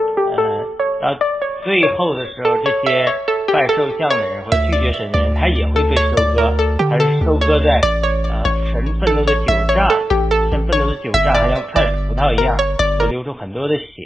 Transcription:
Already playing: A#3 D4 A4
0.17 G4
0.38 A4
0.80 C#5
1.21 D5
1.42 C#5
1.83 C#5
2.45 A4
2.66 C#5
2.86 E5
3.07 C#5
3.28 A4
3.48 G4
3.69 A4
4.10 C#5
4.52 D2 E5
4.73 D5
5.14 D2 D5
5.76 A4
5.97 C#5
6.17 D2 D5
6.38 A#4
6.59 A4
6.79 D3 G4
7.00 A4
7.21 D2
7.41 C#5
7.83 A1 D5
8.03 C#5
8.45 A1 C#5
9.07 A4
9.27 C#5
9.48 A1 E5
9.69 C#5
9.90 A4
10.10 A1 G4
10.31 A4
10.52 A1
10.72 C#5
11.14 G1 E5
11.34 D5
11.76 G1 D5
12.38 A#4
12.59 C#5
12.79 G1 D5
13.00 A#4

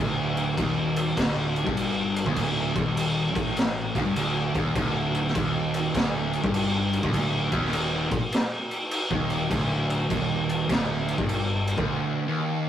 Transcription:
Already playing: D1
0.00 D2
0.37 crash
0.57 D#1 D#2, kick, crash
0.96 crash
1.16 D1 D2, kick, snare, crash
1.56 crash
1.65 G1 G2, kick
1.77 crash
2.16 crash
2.25 D1 D2, kick
2.36 kick, crash
2.75 D#1 D#2, kick, crash
2.97 crash
3.35 A1 A2, kick, crash
3.57 snare, crash
3.95 D1 D2, kick, crash
4.05 G1 G2
4.15 D1 D2, crash
4.54 D#1 D#2, kick, crash
4.75 D1 D2, kick, crash
5.14 crash
5.27 snare
5.35 D#1 D#2, kick, crash
5.74 crash
5.94 D1 D2, kick, snare, crash
6.33 crash
6.43 G1 G2, kick
6.54 crash
6.93 crash
7.03 D1 D2, kick
7.13 kick, crash
7.52 D#1 D#2, kick, crash
7.65 snare
7.73 crash
8.11 A#1 A#2, kick, crash
8.32 snare, crash
8.71 crash
8.91 crash
9.11 D#1 D#2, kick
9.30 crash
9.50 D1 D2, kick, crash
9.90 crash
10.09 D#1 D#2, kick, crash
10.49 crash
10.68 D1 D2, kick, snare, crash
11.08 crash
11.18 G1 G2, kick
11.29 crash
11.67 crash
11.77 D1 D2, kick
12.26 D#2

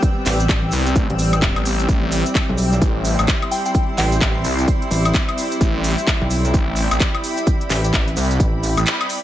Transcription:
Already playing: G3 B3 C4 D5 G5 E6
0.02 kick, closed hi-hat, cabasa
0.26 A1, clap, open hi-hat, cabasa
0.40 closed hi-hat, cabasa
0.49 A1, kick, clap, closed hi-hat, cabasa
0.72 C2, open hi-hat, cabasa
0.87 closed hi-hat, cabasa
0.95 A1, kick, closed hi-hat, cabasa
1.10 A1, closed hi-hat
1.19 open hi-hat, cabasa
1.33 closed hi-hat, cabasa, high woodblock
1.42 kick, clap, closed hi-hat, cabasa
1.56 A1, closed hi-hat, high woodblock
1.65 open hi-hat, cabasa
1.79 closed hi-hat, cabasa
1.89 A1 E4, kick, closed hi-hat, cabasa
2.12 open hi-hat, cabasa
2.26 closed hi-hat, cabasa
2.32 C6, kick, clap, closed hi-hat, cabasa
2.49 B1
2.58 open hi-hat, cabasa
2.73 closed hi-hat, cabasa
2.82 A1, kick, closed hi-hat, cabasa
3.05 open hi-hat, cabasa
3.19 A1, closed hi-hat, cabasa, high woodblock
3.27 kick, clap, closed hi-hat, cabasa
3.42 closed hi-hat, high woodblock
3.51 G5, open hi-hat, cabasa
3.66 G5, closed hi-hat, cabasa
3.74 kick, closed hi-hat, cabasa
3.98 A1 G5, clap, open hi-hat, cabasa
4.12 closed hi-hat, cabasa
4.21 A1, kick, clap, closed hi-hat, cabasa
4.44 C2, open hi-hat, cabasa
4.59 closed hi-hat, cabasa
4.68 kick, closed hi-hat, cabasa
4.82 closed hi-hat
4.91 A1, open hi-hat, cabasa
5.05 closed hi-hat, cabasa, high woodblock
5.14 kick, clap, closed hi-hat, cabasa
5.29 closed hi-hat, high woodblock
5.38 open hi-hat, cabasa
5.51 closed hi-hat, cabasa
5.61 A1, kick, closed hi-hat, cabasa
5.84 open hi-hat, cabasa
5.98 closed hi-hat, cabasa
6.04 B5, kick, clap, closed hi-hat, cabasa
6.21 B1
6.30 open hi-hat, cabasa
6.45 closed hi-hat, cabasa
6.54 A1, kick, closed hi-hat, cabasa
6.76 open hi-hat, cabasa
6.91 A1, closed hi-hat, cabasa, high woodblock
7.00 kick, clap, closed hi-hat, cabasa
7.15 closed hi-hat, high woodblock
7.24 open hi-hat, cabasa
7.36 closed hi-hat, cabasa
7.47 kick, closed hi-hat, cabasa
7.61 closed hi-hat
7.70 A1, clap, open hi-hat, cabasa
7.84 closed hi-hat, cabasa
7.93 A1, kick, clap, closed hi-hat, cabasa
8.08 closed hi-hat
8.17 C2, open hi-hat, cabasa
8.31 closed hi-hat, cabasa
8.40 A1, kick, closed hi-hat, cabasa
8.63 open hi-hat, cabasa
8.77 A1, closed hi-hat, cabasa, high woodblock
8.86 clap, closed hi-hat, cabasa
9.01 closed hi-hat, high woodblock
9.10 open hi-hat, cabasa

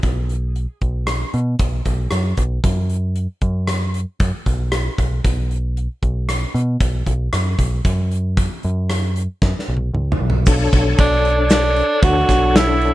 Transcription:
0.03 B1, kick, closed hi-hat
0.29 closed hi-hat
0.56 closed hi-hat
0.81 B1, kick, closed hi-hat
1.07 cross-stick, closed hi-hat
1.34 B2, closed hi-hat
1.59 B1, kick, closed hi-hat
1.85 B1, kick, closed hi-hat
2.11 F#2, cross-stick, closed hi-hat
2.37 B1, kick, closed hi-hat
2.64 F#2, kick, closed hi-hat
2.90 closed hi-hat
3.16 closed hi-hat
3.41 F#2, kick, closed hi-hat
3.67 cross-stick, closed hi-hat
3.94 closed hi-hat
4.20 F#2, kick, closed hi-hat
4.46 B1, kick, closed hi-hat
4.72 cross-stick, closed hi-hat
4.98 B1, kick, closed hi-hat
5.24 B1, kick, closed hi-hat
5.51 closed hi-hat
5.77 closed hi-hat
6.03 B1, kick, closed hi-hat
6.29 cross-stick, closed hi-hat
6.54 B2, closed hi-hat
6.80 B1, kick, closed hi-hat
7.06 B1, kick, closed hi-hat
7.33 F#2, cross-stick, closed hi-hat
7.58 B1, kick, closed hi-hat
7.85 F#2, kick, closed hi-hat
8.11 closed hi-hat
8.37 kick, closed hi-hat
8.63 F#2, closed hi-hat
8.90 cross-stick, closed hi-hat
9.16 closed hi-hat
9.42 F#2, kick, snare
9.59 snare
9.68 B1
9.77 high tom
9.94 C#2, mid tom
10.12 mid tom
10.21 B1
10.30 floor tom
10.46 B1 D4 A4 C#5, kick, crash, shaker
10.73 B1, kick, ride
10.97 B1 D4, kick, ride, shaker
11.25 ride
11.50 D4, snare, ride, shaker
11.76 ride
12.02 D2 F#4, kick, ride
12.29 B1, kick, snare, ride, shaker
12.56 E4, snare, ride
12.81 ride

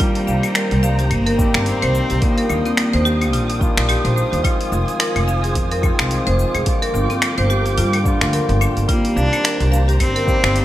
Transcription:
Already playing: D#3 G3 G5
0.00 G3 A#3 C4 D#4 G4 C5 A#5, kick, open hi-hat, cabasa
0.15 open hi-hat
0.27 C2 F5, cabasa
0.43 open hi-hat, cabasa, claves
0.55 A#4, finger snap, open hi-hat, cabasa
0.71 C2, open hi-hat
0.83 F5, cabasa
0.99 G4, open hi-hat, cabasa
1.11 G1 A#3, kick, open hi-hat, cabasa, claves
1.26 A#4, open hi-hat
1.37 D#3 G3 A#3 C4 G4, kick, cabasa
1.54 G1 C4, finger snap, open hi-hat, cabasa
1.66 C4, open hi-hat, cabasa
1.82 C2 C5, open hi-hat, claves
1.95 cabasa
2.10 C2 G4, open hi-hat, cabasa
2.20 D#3 G3 A#3 D4 F4 D#6, kick, open hi-hat, cabasa
2.24 F4
2.38 A#4, open hi-hat
2.49 D#2 A#3, cabasa, claves
2.65 C4, open hi-hat, cabasa
2.77 finger snap, open hi-hat, cabasa
2.93 D#2 C5, open hi-hat
3.05 G4, cabasa
3.21 open hi-hat, cabasa, claves
3.33 A#1 F4, open hi-hat, cabasa
3.50 open hi-hat
3.59 D#3 G3 A#3 D4 F4, kick, cabasa
3.77 A#1, finger snap, open hi-hat, cabasa
3.89 G4, open hi-hat, cabasa, claves
4.05 A#1 C5, open hi-hat
4.16 C5, cabasa
4.32 D#2 C5, open hi-hat, cabasa
4.42 D#3 F3 G#3 C4 F4 C5 G#5, kick, open hi-hat, cabasa, claves
4.46 F4
4.61 open hi-hat
4.72 F1 F5, cabasa
4.88 open hi-hat, cabasa
5.00 A#4, finger snap, open hi-hat, cabasa
5.16 F1, open hi-hat, claves
5.28 F5, cabasa
5.44 G#4, open hi-hat, cabasa
5.55 F2, kick, open hi-hat, cabasa
5.71 A#4, open hi-hat
5.81 D#3 F3 G#3 C4, kick, cabasa, claves
5.85 F4
5.99 C2 C4, finger snap, open hi-hat, cabasa
6.11 open hi-hat, cabasa
6.27 F1 C5, open hi-hat
6.39 cabasa
6.55 F1 G#4, open hi-hat, cabasa, claves
6.65 D3 F3 G3 A#3 F4 A#4 G5 D6, kick, open hi-hat, cabasa
6.82 A#4, open hi-hat
6.94 G1, cabasa
7.10 C4, open hi-hat, cabasa
7.22 finger snap, open hi-hat, cabasa, claves
7.38 G1 C5, open hi-hat
7.50 G4, cabasa
7.66 open hi-hat, cabasa
7.78 G2 F4, open hi-hat, cabasa
7.93 open hi-hat, claves
8.03 D3 F3 G3 A#3 D4, kick, cabasa
8.08 F4
8.21 D2, finger snap, open hi-hat, cabasa
8.33 A#4, open hi-hat, cabasa
8.49 G1, open hi-hat
8.61 D4, cabasa, claves
8.77 G1, open hi-hat, cabasa
8.87 D#3 G3 A#3 C4 F4 G4 C5 A#5, kick, open hi-hat, cabasa
8.91 G4
9.05 open hi-hat
9.16 C2 D4 F5, cabasa
9.33 open hi-hat, cabasa, claves
9.44 A#4, finger snap, open hi-hat, cabasa
9.60 C2, open hi-hat
9.72 F5, cabasa
9.88 G4, open hi-hat, cabasa
10.00 G1 C4, kick, open hi-hat, cabasa, claves
10.16 A#4, open hi-hat
10.25 D#3 G3 A#3 C4, kick, cabasa
10.29 G4
10.43 G1 C4, finger snap, open hi-hat, cabasa
10.56 open hi-hat, cabasa

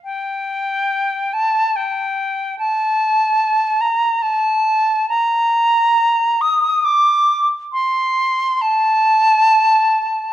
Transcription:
0.04 G5
1.33 A5
1.76 G5
2.58 A5
3.81 A#5
4.22 A5
5.09 A#5
6.41 D#6
6.84 D6
7.72 C6
8.61 A5

